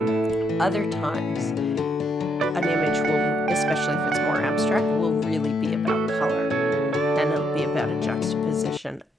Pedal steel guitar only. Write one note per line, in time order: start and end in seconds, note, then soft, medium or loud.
0.00 1.52 E4 medium
0.00 1.51 A4 medium
2.41 2.48 B4 medium
2.41 2.47 D5 medium
2.63 3.04 D5 medium
2.63 3.04 F#5 medium
3.05 3.47 D5 medium
3.05 3.46 F#5 medium
3.48 3.71 D5 medium
3.48 3.68 G5 loud
3.68 4.12 D5 medium
3.68 3.79 G5 medium
3.79 4.11 F#5 medium
4.12 4.34 D5 medium
4.12 4.35 F#5 medium
4.35 4.97 A4 medium
4.35 4.96 D5 medium
5.88 6.07 F#4 medium
5.88 6.07 A4 medium
6.08 6.48 A4 medium
6.08 6.50 C#5 medium
6.51 6.91 A4 medium
6.51 6.91 C#5 medium
6.93 8.18 A4 medium
6.93 8.18 D5 medium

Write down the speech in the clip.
Other times, an image will, especially if it's more abstract, will really be about color mm. and it'll be about a juxtaposition.